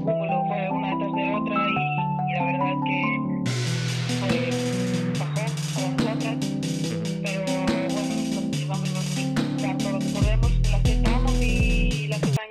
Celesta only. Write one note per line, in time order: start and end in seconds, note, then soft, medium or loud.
0.07 0.26 E5 loud
0.29 0.47 G5 medium
0.50 0.69 F#5 medium
0.71 0.90 A5 medium
0.92 1.11 B5 medium
1.13 1.32 A5 medium
1.34 1.53 C6 medium
1.56 1.74 E6 medium
1.76 1.95 F#5 loud
1.98 2.17 A5 medium
2.19 2.37 F#5 medium
2.40 2.59 A5 medium
2.61 2.80 B5 medium
2.82 3.01 A5 medium
3.04 3.22 C6 medium